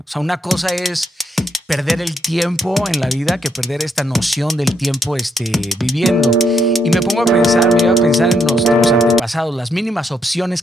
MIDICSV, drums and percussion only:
0, 0, Header, 1, 2, 480
1, 0, Start_track
1, 0, Tempo, 346821
1, 707, Time_signature, 4, 2, 24, 8
1, 12729, End_track
2, 0, Start_track
2, 0, Title_t, "Drums"
2, 707, Note_on_c, 9, 42, 92
2, 708, Note_on_c, 9, 36, 110
2, 845, Note_off_c, 9, 42, 0
2, 846, Note_off_c, 9, 36, 0
2, 947, Note_on_c, 9, 42, 65
2, 1078, Note_off_c, 9, 42, 0
2, 1078, Note_on_c, 9, 42, 37
2, 1186, Note_off_c, 9, 42, 0
2, 1186, Note_on_c, 9, 42, 91
2, 1324, Note_off_c, 9, 42, 0
2, 1427, Note_on_c, 9, 42, 63
2, 1566, Note_off_c, 9, 42, 0
2, 1666, Note_on_c, 9, 42, 92
2, 1805, Note_off_c, 9, 42, 0
2, 1906, Note_on_c, 9, 36, 99
2, 1906, Note_on_c, 9, 42, 65
2, 2036, Note_off_c, 9, 42, 0
2, 2036, Note_on_c, 9, 42, 35
2, 2045, Note_off_c, 9, 36, 0
2, 2145, Note_off_c, 9, 42, 0
2, 2145, Note_on_c, 9, 42, 92
2, 2283, Note_off_c, 9, 42, 0
2, 2386, Note_on_c, 9, 42, 65
2, 2524, Note_off_c, 9, 42, 0
2, 2626, Note_on_c, 9, 36, 114
2, 2628, Note_on_c, 9, 42, 91
2, 2765, Note_off_c, 9, 36, 0
2, 2766, Note_off_c, 9, 42, 0
2, 2867, Note_on_c, 9, 42, 63
2, 2997, Note_off_c, 9, 42, 0
2, 2997, Note_on_c, 9, 42, 36
2, 3105, Note_off_c, 9, 42, 0
2, 3105, Note_on_c, 9, 42, 91
2, 3244, Note_off_c, 9, 42, 0
2, 3345, Note_on_c, 9, 42, 63
2, 3484, Note_off_c, 9, 42, 0
2, 3585, Note_on_c, 9, 42, 91
2, 3723, Note_off_c, 9, 42, 0
2, 3826, Note_on_c, 9, 36, 105
2, 3827, Note_on_c, 9, 42, 64
2, 3956, Note_off_c, 9, 42, 0
2, 3956, Note_on_c, 9, 42, 35
2, 3964, Note_off_c, 9, 36, 0
2, 4065, Note_off_c, 9, 42, 0
2, 4065, Note_on_c, 9, 42, 89
2, 4195, Note_on_c, 9, 36, 59
2, 4203, Note_off_c, 9, 42, 0
2, 4307, Note_on_c, 9, 42, 63
2, 4333, Note_off_c, 9, 36, 0
2, 4445, Note_off_c, 9, 42, 0
2, 4545, Note_on_c, 9, 42, 87
2, 4546, Note_on_c, 9, 36, 116
2, 4684, Note_off_c, 9, 36, 0
2, 4684, Note_off_c, 9, 42, 0
2, 4786, Note_on_c, 9, 42, 63
2, 4916, Note_off_c, 9, 42, 0
2, 4916, Note_on_c, 9, 42, 36
2, 5027, Note_off_c, 9, 42, 0
2, 5027, Note_on_c, 9, 42, 89
2, 5166, Note_off_c, 9, 42, 0
2, 5267, Note_on_c, 9, 42, 62
2, 5406, Note_off_c, 9, 42, 0
2, 5507, Note_on_c, 9, 42, 86
2, 5646, Note_off_c, 9, 42, 0
2, 5746, Note_on_c, 9, 42, 61
2, 5747, Note_on_c, 9, 36, 106
2, 5878, Note_off_c, 9, 42, 0
2, 5878, Note_on_c, 9, 42, 34
2, 5885, Note_off_c, 9, 36, 0
2, 5988, Note_off_c, 9, 42, 0
2, 5988, Note_on_c, 9, 42, 86
2, 6127, Note_off_c, 9, 42, 0
2, 6229, Note_on_c, 9, 42, 60
2, 6367, Note_off_c, 9, 42, 0
2, 6467, Note_on_c, 9, 36, 115
2, 6467, Note_on_c, 9, 42, 83
2, 6605, Note_off_c, 9, 36, 0
2, 6606, Note_off_c, 9, 42, 0
2, 6708, Note_on_c, 9, 42, 61
2, 6835, Note_off_c, 9, 42, 0
2, 6835, Note_on_c, 9, 42, 34
2, 6948, Note_off_c, 9, 42, 0
2, 6948, Note_on_c, 9, 42, 85
2, 7086, Note_off_c, 9, 42, 0
2, 7186, Note_on_c, 9, 42, 61
2, 7325, Note_off_c, 9, 42, 0
2, 7427, Note_on_c, 9, 42, 85
2, 7555, Note_off_c, 9, 42, 0
2, 7555, Note_on_c, 9, 42, 33
2, 7667, Note_off_c, 9, 42, 0
2, 7667, Note_on_c, 9, 36, 104
2, 7667, Note_on_c, 9, 42, 60
2, 7797, Note_off_c, 9, 42, 0
2, 7797, Note_on_c, 9, 42, 33
2, 7806, Note_off_c, 9, 36, 0
2, 7907, Note_off_c, 9, 42, 0
2, 7907, Note_on_c, 9, 42, 84
2, 8036, Note_on_c, 9, 36, 59
2, 8046, Note_off_c, 9, 42, 0
2, 8147, Note_on_c, 9, 42, 60
2, 8174, Note_off_c, 9, 36, 0
2, 8286, Note_off_c, 9, 42, 0
2, 8386, Note_on_c, 9, 42, 86
2, 8387, Note_on_c, 9, 36, 108
2, 8524, Note_off_c, 9, 42, 0
2, 8526, Note_off_c, 9, 36, 0
2, 8628, Note_on_c, 9, 42, 63
2, 8757, Note_off_c, 9, 42, 0
2, 8757, Note_on_c, 9, 42, 35
2, 8868, Note_off_c, 9, 42, 0
2, 8868, Note_on_c, 9, 42, 85
2, 9007, Note_off_c, 9, 42, 0
2, 9109, Note_on_c, 9, 42, 59
2, 9247, Note_off_c, 9, 42, 0
2, 9349, Note_on_c, 9, 42, 85
2, 9487, Note_off_c, 9, 42, 0
2, 9587, Note_on_c, 9, 36, 102
2, 9587, Note_on_c, 9, 42, 61
2, 9716, Note_off_c, 9, 42, 0
2, 9716, Note_on_c, 9, 42, 34
2, 9725, Note_off_c, 9, 36, 0
2, 9827, Note_off_c, 9, 42, 0
2, 9827, Note_on_c, 9, 42, 85
2, 9965, Note_off_c, 9, 42, 0
2, 10064, Note_on_c, 9, 42, 61
2, 10203, Note_off_c, 9, 42, 0
2, 10304, Note_on_c, 9, 42, 87
2, 10307, Note_on_c, 9, 36, 108
2, 10443, Note_off_c, 9, 42, 0
2, 10445, Note_off_c, 9, 36, 0
2, 10546, Note_on_c, 9, 42, 63
2, 10674, Note_off_c, 9, 42, 0
2, 10674, Note_on_c, 9, 42, 37
2, 10786, Note_off_c, 9, 42, 0
2, 10786, Note_on_c, 9, 42, 89
2, 10924, Note_off_c, 9, 42, 0
2, 11026, Note_on_c, 9, 42, 64
2, 11164, Note_off_c, 9, 42, 0
2, 11265, Note_on_c, 9, 42, 86
2, 11404, Note_off_c, 9, 42, 0
2, 11506, Note_on_c, 9, 42, 64
2, 11507, Note_on_c, 9, 36, 98
2, 11633, Note_off_c, 9, 42, 0
2, 11633, Note_on_c, 9, 42, 34
2, 11646, Note_off_c, 9, 36, 0
2, 11745, Note_off_c, 9, 42, 0
2, 11745, Note_on_c, 9, 42, 89
2, 11876, Note_on_c, 9, 36, 56
2, 11884, Note_off_c, 9, 42, 0
2, 11987, Note_on_c, 9, 42, 61
2, 12015, Note_off_c, 9, 36, 0
2, 12125, Note_off_c, 9, 42, 0
2, 12228, Note_on_c, 9, 36, 105
2, 12229, Note_on_c, 9, 42, 91
2, 12366, Note_off_c, 9, 36, 0
2, 12368, Note_off_c, 9, 42, 0
2, 12467, Note_on_c, 9, 42, 64
2, 12597, Note_off_c, 9, 42, 0
2, 12597, Note_on_c, 9, 42, 38
2, 12729, Note_off_c, 9, 42, 0
2, 12729, End_track
0, 0, End_of_file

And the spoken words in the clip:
O sea, una cosa es perder el tiempo en la vida que perder esta noción del tiempo este, viviendo. Y me pongo a pensar, me iba a pensar en nuestros antepasados, las mínimas opciones